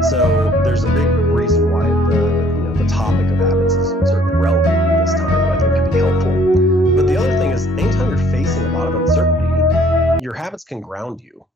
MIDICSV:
0, 0, Header, 1, 4, 480
1, 0, Start_track
1, 0, Tempo, 631579
1, 656, Time_signature, 4, 2, 24, 8
1, 7748, End_track
2, 0, Start_track
2, 0, Title_t, "Soft synth lead"
2, 0, Program_c, 0, 80
2, 52, Note_on_c, 0, 75, 125
2, 391, Note_off_c, 0, 75, 0
2, 396, Note_on_c, 0, 73, 96
2, 628, Note_off_c, 0, 73, 0
2, 639, Note_on_c, 0, 71, 95
2, 879, Note_on_c, 0, 68, 96
2, 890, Note_off_c, 0, 71, 0
2, 2327, Note_off_c, 0, 68, 0
2, 2569, Note_on_c, 0, 70, 94
2, 3049, Note_on_c, 0, 73, 116
2, 3060, Note_off_c, 0, 70, 0
2, 3540, Note_on_c, 0, 76, 117
2, 3551, Note_off_c, 0, 73, 0
2, 3919, Note_on_c, 0, 75, 124
2, 3931, Note_off_c, 0, 76, 0
2, 4263, Note_on_c, 0, 73, 106
2, 4275, Note_off_c, 0, 75, 0
2, 4500, Note_off_c, 0, 73, 0
2, 4510, Note_on_c, 0, 70, 89
2, 4727, Note_off_c, 0, 70, 0
2, 4746, Note_on_c, 0, 66, 106
2, 6152, Note_off_c, 0, 66, 0
2, 6422, Note_on_c, 0, 71, 91
2, 6905, Note_on_c, 0, 75, 104
2, 6917, Note_off_c, 0, 71, 0
2, 7379, Note_off_c, 0, 75, 0
2, 7384, Note_on_c, 0, 76, 112
2, 7748, Note_off_c, 0, 76, 0
2, 7748, End_track
3, 0, Start_track
3, 0, Title_t, "Steel-string acoustic guitar"
3, 0, Program_c, 1, 25
3, 0, Note_on_c, 1, 52, 57
3, 0, Note_on_c, 1, 56, 51
3, 0, Note_on_c, 1, 59, 58
3, 164, Note_off_c, 1, 52, 0
3, 167, Note_on_c, 1, 52, 52
3, 169, Note_off_c, 1, 56, 0
3, 178, Note_on_c, 1, 56, 55
3, 181, Note_off_c, 1, 59, 0
3, 190, Note_on_c, 1, 59, 55
3, 196, Note_on_c, 1, 63, 59
3, 647, Note_off_c, 1, 52, 0
3, 650, Note_off_c, 1, 56, 0
3, 650, Note_on_c, 1, 52, 64
3, 654, Note_off_c, 1, 59, 0
3, 659, Note_on_c, 1, 56, 65
3, 660, Note_off_c, 1, 63, 0
3, 663, Note_on_c, 1, 59, 73
3, 669, Note_on_c, 1, 63, 74
3, 1362, Note_off_c, 1, 63, 0
3, 1371, Note_on_c, 1, 63, 39
3, 1377, Note_off_c, 1, 56, 0
3, 1377, Note_off_c, 1, 59, 0
3, 1386, Note_on_c, 1, 59, 37
3, 1394, Note_off_c, 1, 52, 0
3, 1398, Note_on_c, 1, 56, 38
3, 1605, Note_on_c, 1, 52, 69
3, 1606, Note_off_c, 1, 56, 0
3, 1613, Note_off_c, 1, 63, 0
3, 1615, Note_on_c, 1, 56, 58
3, 1618, Note_off_c, 1, 59, 0
3, 1627, Note_on_c, 1, 59, 70
3, 1634, Note_on_c, 1, 63, 68
3, 2082, Note_off_c, 1, 52, 0
3, 2085, Note_on_c, 1, 52, 54
3, 2086, Note_off_c, 1, 56, 0
3, 2095, Note_on_c, 1, 56, 58
3, 2098, Note_off_c, 1, 59, 0
3, 2105, Note_off_c, 1, 63, 0
3, 2107, Note_on_c, 1, 59, 63
3, 2115, Note_on_c, 1, 63, 62
3, 2320, Note_on_c, 1, 70, 64
3, 2330, Note_off_c, 1, 52, 0
3, 2334, Note_off_c, 1, 63, 0
3, 2335, Note_off_c, 1, 56, 0
3, 2338, Note_on_c, 1, 64, 67
3, 2341, Note_off_c, 1, 59, 0
3, 2351, Note_on_c, 1, 61, 60
3, 2363, Note_on_c, 1, 54, 55
3, 3517, Note_off_c, 1, 54, 0
3, 3526, Note_on_c, 1, 54, 67
3, 3528, Note_off_c, 1, 70, 0
3, 3529, Note_off_c, 1, 61, 0
3, 3538, Note_on_c, 1, 61, 66
3, 3542, Note_off_c, 1, 64, 0
3, 3545, Note_on_c, 1, 64, 63
3, 3554, Note_on_c, 1, 70, 59
3, 4006, Note_off_c, 1, 54, 0
3, 4015, Note_off_c, 1, 61, 0
3, 4015, Note_on_c, 1, 54, 57
3, 4024, Note_on_c, 1, 61, 55
3, 4025, Note_off_c, 1, 70, 0
3, 4029, Note_off_c, 1, 64, 0
3, 4032, Note_on_c, 1, 64, 59
3, 4041, Note_on_c, 1, 70, 58
3, 4485, Note_off_c, 1, 54, 0
3, 4492, Note_off_c, 1, 61, 0
3, 4494, Note_on_c, 1, 54, 63
3, 4501, Note_on_c, 1, 61, 65
3, 4505, Note_off_c, 1, 70, 0
3, 4506, Note_off_c, 1, 64, 0
3, 4509, Note_on_c, 1, 64, 69
3, 4514, Note_on_c, 1, 70, 68
3, 5198, Note_off_c, 1, 70, 0
3, 5207, Note_on_c, 1, 70, 41
3, 5216, Note_off_c, 1, 54, 0
3, 5219, Note_off_c, 1, 61, 0
3, 5219, Note_off_c, 1, 64, 0
3, 5222, Note_on_c, 1, 64, 34
3, 5235, Note_on_c, 1, 61, 31
3, 5449, Note_on_c, 1, 54, 62
3, 5451, Note_off_c, 1, 61, 0
3, 5452, Note_off_c, 1, 70, 0
3, 5460, Note_off_c, 1, 64, 0
3, 5460, Note_on_c, 1, 61, 61
3, 5468, Note_on_c, 1, 64, 63
3, 5475, Note_on_c, 1, 70, 67
3, 5921, Note_off_c, 1, 54, 0
3, 5930, Note_on_c, 1, 54, 58
3, 5931, Note_off_c, 1, 61, 0
3, 5940, Note_on_c, 1, 61, 62
3, 5947, Note_off_c, 1, 70, 0
3, 5950, Note_off_c, 1, 64, 0
3, 5953, Note_on_c, 1, 64, 61
3, 5959, Note_on_c, 1, 70, 69
3, 6407, Note_off_c, 1, 54, 0
3, 6410, Note_on_c, 1, 52, 66
3, 6419, Note_off_c, 1, 61, 0
3, 6429, Note_off_c, 1, 70, 0
3, 6429, Note_on_c, 1, 59, 68
3, 6436, Note_off_c, 1, 64, 0
3, 6439, Note_on_c, 1, 63, 62
3, 6454, Note_on_c, 1, 68, 68
3, 7369, Note_off_c, 1, 52, 0
3, 7372, Note_on_c, 1, 52, 52
3, 7374, Note_off_c, 1, 59, 0
3, 7384, Note_on_c, 1, 59, 60
3, 7388, Note_off_c, 1, 68, 0
3, 7390, Note_off_c, 1, 63, 0
3, 7398, Note_on_c, 1, 68, 64
3, 7748, Note_off_c, 1, 52, 0
3, 7748, Note_off_c, 1, 59, 0
3, 7748, Note_off_c, 1, 68, 0
3, 7748, End_track
4, 0, Start_track
4, 0, Title_t, "Fingered electric bass"
4, 0, Program_c, 2, 33
4, 0, Note_on_c, 2, 28, 90
4, 146, Note_off_c, 2, 28, 0
4, 177, Note_on_c, 2, 30, 92
4, 369, Note_off_c, 2, 30, 0
4, 420, Note_on_c, 2, 30, 78
4, 610, Note_off_c, 2, 30, 0
4, 659, Note_on_c, 2, 28, 76
4, 1041, Note_off_c, 2, 28, 0
4, 1138, Note_on_c, 2, 40, 84
4, 1375, Note_on_c, 2, 28, 77
4, 1387, Note_off_c, 2, 40, 0
4, 2065, Note_off_c, 2, 28, 0
4, 2092, Note_on_c, 2, 30, 85
4, 2286, Note_off_c, 2, 30, 0
4, 2334, Note_on_c, 2, 30, 86
4, 2910, Note_off_c, 2, 30, 0
4, 3052, Note_on_c, 2, 42, 83
4, 3246, Note_off_c, 2, 42, 0
4, 3291, Note_on_c, 2, 40, 89
4, 3983, Note_off_c, 2, 40, 0
4, 4012, Note_on_c, 2, 30, 86
4, 4206, Note_off_c, 2, 30, 0
4, 4246, Note_on_c, 2, 28, 91
4, 4442, Note_off_c, 2, 28, 0
4, 4495, Note_on_c, 2, 30, 82
4, 4879, Note_off_c, 2, 30, 0
4, 4975, Note_on_c, 2, 42, 96
4, 5219, Note_on_c, 2, 30, 80
4, 5230, Note_off_c, 2, 42, 0
4, 5908, Note_off_c, 2, 30, 0
4, 5939, Note_on_c, 2, 32, 94
4, 6131, Note_off_c, 2, 32, 0
4, 6179, Note_on_c, 2, 30, 69
4, 6417, Note_off_c, 2, 30, 0
4, 6417, Note_on_c, 2, 28, 86
4, 6802, Note_off_c, 2, 28, 0
4, 6899, Note_on_c, 2, 40, 78
4, 7091, Note_off_c, 2, 40, 0
4, 7133, Note_on_c, 2, 28, 89
4, 7748, Note_off_c, 2, 28, 0
4, 7748, End_track
0, 0, End_of_file